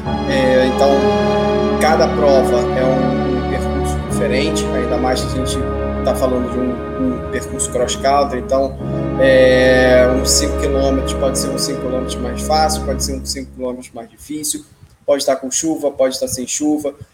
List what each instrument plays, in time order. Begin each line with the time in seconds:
0.05 double bass section D2, grand piano D2, cello section D2, viola section F#3 D4, french horn section G#3, clarinet F#4, violin section G#4 G#5, cor anglais D5
1.01 grand piano A2
2.00 french horn section F#3, violin section F#4 F#5
4.10 double bass section C#2, cello section C#2, grand piano C#2, french horn section D#3, viola section G#3 D#4, violin section D#4 D#5, clarinet G#4, cor anglais D#5
5.21 cello section E2, grand piano G#2, french horn section C#3, violin section C#4 C#5
5.78 cello section C#2
6.36 cello section D#2
6.95 cello section E2
7.55 cello section D#2
8.17 cello section D#2
8.79 cello section C#2, double bass section C#2, grand piano C#2, viola section E3 D#4, french horn section C#4, clarinet G#4, violin section C#5, cor anglais D#5
8.87 grand piano C#3
8.93 grand piano E4
9.00 grand piano G#4
9.08 grand piano D#5
9.15 grand piano G#5